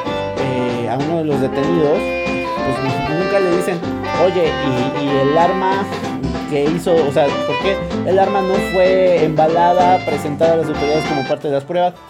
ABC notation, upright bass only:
X:1
M:4/4
L:1/8
Q:"Swing" 1/4=191
K:C
V:1 name="Upright bass" clef=bass
G,,,4 A,,,2 G,,,2 | F,,,4 C,,4 | F,,,4 D,,4 | G,,,4 D,,4 |
C,,4 G,,,4 | C,,4 G,,4 | C,,2 A,,,2 B,,,2 C,,2 | D,,2 C,,2 B,,,2 A,,,2 |
G,,,4 D,,4 |]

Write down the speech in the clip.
eh, a uno de los detenidos, pues nunca le dicen, oye, y, el arma que hizo, o sea, ¿por qué el arma no fue embalada, presentada a las autoridades como parte de las pruebas?